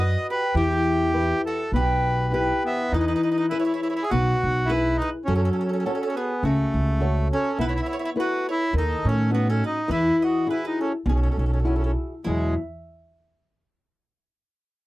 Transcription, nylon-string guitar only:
0.00 0.43 F#4 soft
0.00 0.43 B4 soft
0.00 0.44 D#5 soft
0.55 1.12 E3 medium
1.14 1.61 E4 soft
1.14 1.61 G4 soft
1.14 1.61 B4 soft
1.73 2.31 B2 medium
2.32 2.81 E4 soft
2.32 2.81 G4 soft
2.32 2.81 B4 soft
2.94 3.51 E3 medium
3.52 3.99 E4 soft
3.52 3.99 G#4 soft
3.52 3.99 B4 soft
4.11 4.68 B2 medium
4.69 5.16 E4 soft
4.69 5.16 G#4 soft
4.69 5.17 B4 soft
5.28 5.84 F#3 medium
5.86 6.32 F#4 soft
5.86 6.32 A4 soft
5.86 6.33 C#5 soft
6.43 7.00 C#3 medium
7.01 7.47 F#4 soft
7.01 7.47 A4 soft
7.01 7.48 C#5 soft
7.58 8.15 B3 medium
8.16 8.62 E4 soft
8.16 8.63 A4 soft
8.16 8.63 B4 medium
8.73 9.30 D#3 medium
9.30 9.77 C#4 medium
9.30 9.78 D#4 soft
9.30 9.78 F#4 soft
9.88 10.45 E3 medium
10.47 10.94 E4 soft
10.47 10.94 F#4 soft
10.47 10.94 G#4 soft
11.06 11.63 B2 medium
11.65 12.13 E4 soft
11.65 12.13 F#4 soft
11.65 12.13 G#4 medium
12.25 12.54 E2 medium
12.25 12.54 B2 soft
12.25 12.55 F#3 medium

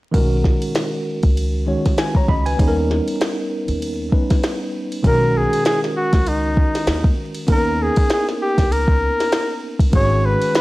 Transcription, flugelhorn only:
5.07 5.38 A#4 medium
5.37 5.66 G#4 medium
5.67 5.80 G#4 medium
5.97 6.29 F#4 medium
6.28 7.19 D#4 medium
7.52 7.84 A#4 medium
7.82 8.12 G#4 medium
8.13 8.26 G#4 medium
8.42 8.73 G4 medium
8.72 9.63 A#4 medium
9.96 10.27 C#5 loud
10.25 10.55 B4 medium
10.56 10.60 B4 medium

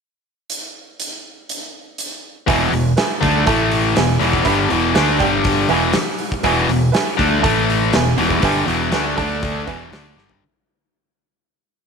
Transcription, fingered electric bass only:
2.48 2.71 E1 medium
2.72 2.95 E1 medium
3.23 3.46 D2 loud
3.47 3.93 A1 medium
3.95 4.19 E1 medium
4.21 4.44 E1 medium
4.46 4.69 G1 medium
4.72 4.94 E1 loud
4.95 5.19 D2 medium
5.20 5.67 G1 medium
5.70 5.93 E1 medium
6.44 6.67 E1 medium
6.69 6.92 E1 medium
7.19 7.42 D2 loud
7.44 7.90 A1 loud
8.18 8.41 E1 medium
8.43 8.66 G1 medium
8.67 8.91 E1 medium
8.93 9.16 D2 medium
9.18 9.64 D2 medium
9.68 9.90 E1 medium
9.92 10.15 D2 medium
10.16 10.40 G1 medium

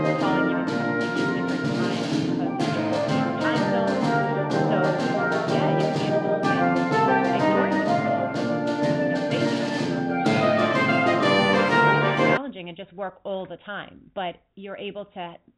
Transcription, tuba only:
0.00 0.12 D#2 medium
0.20 0.60 F2 medium
0.67 1.07 A#2 medium
1.15 1.55 F2 medium
1.63 2.03 A#2 medium
2.11 2.47 F2 medium
2.59 2.99 A2 medium
3.07 3.47 A2 medium
3.55 3.95 G2 medium
4.02 4.43 D2 medium
4.51 4.91 D#2 medium
4.99 5.39 A#1 medium
5.47 5.87 D#2 medium
5.94 6.35 A#1 medium
6.43 6.83 F2 medium
6.91 7.31 C2 medium
7.38 7.78 G2 medium
7.87 8.26 A2 medium
8.35 8.75 A#2 medium
8.82 9.17 F2 medium
9.29 9.69 A#2 medium
9.78 10.18 F2 medium
10.25 10.66 A2 loud
10.73 11.14 A2 medium
11.21 11.61 G2 loud
11.69 12.09 D2 loud
12.18 12.38 D#2 loud

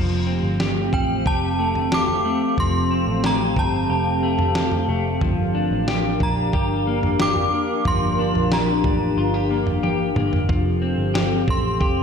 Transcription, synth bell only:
0.94 1.27 G5 medium
1.27 1.94 A5 medium
1.94 2.61 D6 medium
2.60 3.21 C6 medium
3.26 3.59 A#5 medium
3.59 4.86 A5 medium
6.23 7.24 A#5 medium
7.22 7.88 D6 medium
7.88 8.48 C6 medium
8.53 9.47 A#5 medium
11.50 12.03 C6 medium

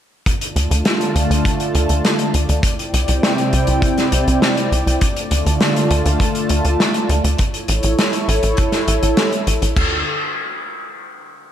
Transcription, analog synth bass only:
0.56 0.68 D2 medium
0.71 0.83 D2 medium
1.15 1.27 D2 medium
1.30 1.42 D2 medium
1.75 1.87 D2 medium
1.90 2.02 D2 medium
2.34 2.46 D2 medium
2.49 2.61 D2 medium
2.94 3.06 C2 medium
3.08 3.20 C2 medium
3.53 3.65 C2 medium
3.68 3.80 C2 medium
4.12 4.24 C2 medium
4.27 4.39 C2 medium
4.72 4.84 C2 medium
4.87 4.99 C2 medium
5.31 5.43 D2 medium
5.46 5.58 D2 medium
5.91 6.03 D2 medium
6.05 6.17 D2 medium
6.50 6.62 D2 medium
6.65 6.77 D2 medium
7.09 7.21 D2 medium
7.24 7.36 D2 medium
7.69 7.81 A1 medium
7.84 7.96 A1 medium
8.28 8.40 A1 loud
8.43 8.55 A1 medium
8.88 9.00 A1 medium
9.03 9.14 A1 medium
9.47 9.59 A1 medium
9.62 9.74 A1 medium
9.77 10.04 D2 medium

